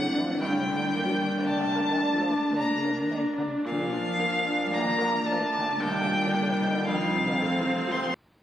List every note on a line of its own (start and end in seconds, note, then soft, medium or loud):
0.00 0.38 A2 medium
0.00 0.42 F#3 medium
0.00 0.45 A3 medium
0.00 0.31 C4 medium
0.00 5.80 D4 medium
0.00 0.41 F#5 loud
0.14 0.41 D4 medium
0.41 3.62 G2 medium
0.41 1.48 G3 loud
0.41 1.47 G5 loud
0.67 1.11 D3 medium
0.96 1.38 A#3 medium
1.23 1.65 D4 medium
1.48 2.59 A3 loud
1.48 1.92 D5 medium
1.48 2.54 A5 loud
1.75 2.19 A#4 medium
2.03 2.46 D5 medium
2.30 2.74 D6 medium
2.56 3.12 A#3 loud
2.56 3.01 D5 medium
2.56 3.12 A#5 loud
2.84 3.28 A#4 medium
3.12 3.56 D5 medium
3.38 3.66 D4 medium
3.65 5.77 A#2 medium
3.65 4.73 F3 loud
3.65 4.75 F5 loud
3.93 4.36 F3 medium
4.19 4.62 A#3 medium
4.45 4.89 D4 medium
4.72 5.26 A#3 loud
4.72 5.16 D5 medium
4.72 5.28 A#5 loud
4.98 5.42 A#4 medium
5.25 5.80 A3 loud
5.25 5.69 D5 medium
5.25 5.81 A5 loud
5.53 5.81 D6 medium
5.80 6.85 D#2 medium
5.80 6.88 G3 loud
5.80 6.90 D4 loud
5.80 6.87 G5 loud
6.07 6.51 A#2 medium
6.34 6.77 A#3 medium
6.62 6.88 D#4 medium
6.86 8.14 F2 medium
6.86 7.92 F3 loud
6.86 8.14 C4 loud
6.86 7.93 F5 loud
7.14 7.56 C3 medium
7.41 7.82 A3 medium
7.67 8.08 C4 medium
7.91 8.14 C4 loud
7.91 8.14 C5 medium
7.91 8.14 C6 loud